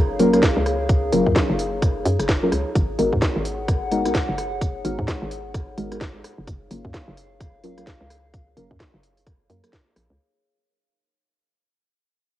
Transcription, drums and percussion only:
0.20 open hi-hat
0.34 cross-stick, closed hi-hat
0.43 kick, snare, closed hi-hat
0.66 cross-stick, open hi-hat
0.89 kick, closed hi-hat
1.13 open hi-hat
1.27 kick
1.36 kick, snare, closed hi-hat
1.59 open hi-hat
1.82 kick, cross-stick, closed hi-hat
2.06 open hi-hat
2.20 cross-stick, closed hi-hat
2.29 kick, snare, closed hi-hat
2.52 cross-stick, open hi-hat
2.75 kick, closed hi-hat
2.99 open hi-hat
3.13 kick
3.22 kick, snare, closed hi-hat
3.45 open hi-hat
3.68 kick, cross-stick, closed hi-hat
3.92 open hi-hat
4.06 cross-stick, closed hi-hat
4.15 kick, snare, closed hi-hat
4.38 cross-stick, open hi-hat
4.61 kick, closed hi-hat
4.85 open hi-hat
4.99 kick
5.08 kick, snare, closed hi-hat
5.31 open hi-hat
5.54 kick, cross-stick, closed hi-hat
5.78 open hi-hat
5.92 cross-stick, closed hi-hat
6.01 kick, snare, closed hi-hat
6.24 cross-stick, open hi-hat
6.47 kick, closed hi-hat
6.71 open hi-hat
6.85 kick
6.94 kick, snare, closed hi-hat
7.17 open hi-hat
7.40 kick, cross-stick, closed hi-hat
7.64 open hi-hat
7.78 cross-stick, closed hi-hat
7.87 kick, snare, closed hi-hat
8.10 cross-stick, open hi-hat
8.33 kick, closed hi-hat
8.57 open hi-hat
8.71 kick
8.80 kick, snare, closed hi-hat
9.03 open hi-hat
9.17 open hi-hat
9.26 kick, cross-stick, closed hi-hat
9.50 open hi-hat
9.64 cross-stick, closed hi-hat
9.73 kick, snare, closed hi-hat
9.96 cross-stick, open hi-hat

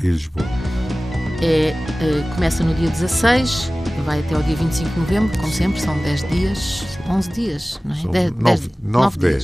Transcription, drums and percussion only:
0.40 kick, ride
0.53 snare
0.65 kick, ride
0.90 snare, ride
1.14 kick, ride
1.26 kick, snare
1.38 kick, ride
1.63 ride
1.88 snare, ride
2.13 ride
2.38 kick, ride
2.51 snare
2.62 kick, ride
2.87 snare, ride
3.11 kick, ride
3.24 kick, snare
3.36 kick, ride
3.61 ride
3.85 snare, ride
4.11 ride
4.35 kick, crash
4.48 snare
4.60 kick, ride
4.85 snare, ride
5.08 kick, ride
5.21 kick, snare
5.33 kick, ride
5.57 ride
5.82 snare, ride
6.07 ride
6.32 kick, ride
6.56 kick, ride
6.81 snare, ride
7.06 kick, ride
7.18 kick, snare
7.31 kick, ride
7.55 ride
7.80 snare, ride
8.05 ride

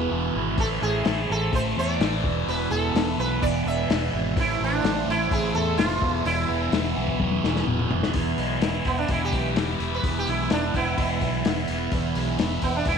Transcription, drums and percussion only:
0.58 kick, open hi-hat
1.05 snare, open hi-hat
1.53 kick, open hi-hat
2.00 snare, open hi-hat
2.24 kick
2.48 open hi-hat
2.96 snare, open hi-hat
3.42 kick, open hi-hat
3.90 snare, open hi-hat
4.37 kick, open hi-hat
4.84 snare, open hi-hat
5.31 kick, open hi-hat
5.79 snare, open hi-hat
6.02 kick
6.25 open hi-hat
6.72 snare, open hi-hat
7.08 kick
7.20 kick, high tom
7.31 high tom
7.44 snare
7.56 snare
7.67 mid tom
7.79 mid tom
7.90 floor tom
8.03 snare
8.14 kick, open hi-hat
8.38 open hi-hat
8.62 snare, open hi-hat
8.85 kick, open hi-hat
9.08 kick, open hi-hat
9.32 kick, open hi-hat
9.56 snare, open hi-hat
9.80 open hi-hat
10.04 kick, open hi-hat
10.27 open hi-hat
10.50 snare, open hi-hat
10.74 kick, open hi-hat
10.98 kick, open hi-hat
11.21 kick, open hi-hat
11.45 snare, open hi-hat
11.57 snare
11.68 open hi-hat
11.92 kick, open hi-hat
12.15 open hi-hat
12.39 snare, open hi-hat
12.62 kick, open hi-hat
12.85 kick, open hi-hat

